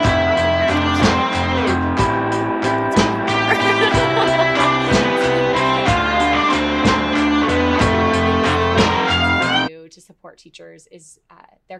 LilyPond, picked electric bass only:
\new Staff \with { instrumentName = "Picked electric bass" } { \clef bass \time 6/8 \key f \lydian \tempo 4. = 62 f,,8 f,,8 f,,4 f,,8 f,,8 | a,,4 a,,8 a,,8 a,,8 a,,8 | c,8 c,8 c,4 c,8 c,8 | d,4 d,8 d,8 d,8 e,8 |
f,,8 f,,8 f,,4 f,,8 b,,8 | }